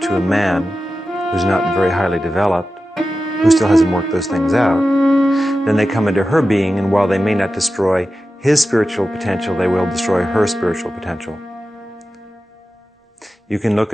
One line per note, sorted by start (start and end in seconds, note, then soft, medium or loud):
0.02 0.18 F4 medium
0.17 0.29 D#4 medium
0.28 0.38 C#4 medium
0.36 0.49 D#4 medium
0.47 0.61 C#4 medium
0.60 1.10 D#4 medium
1.11 2.55 F4 medium
2.97 3.43 D#4 loud
3.43 3.55 E4 loud
3.55 3.68 D#4 loud
3.68 3.81 E4 loud
3.81 4.32 D#4 loud
4.30 5.76 C#4 medium
5.75 6.32 D#4 medium
6.31 8.26 A#3 medium
8.49 12.29 A#3 medium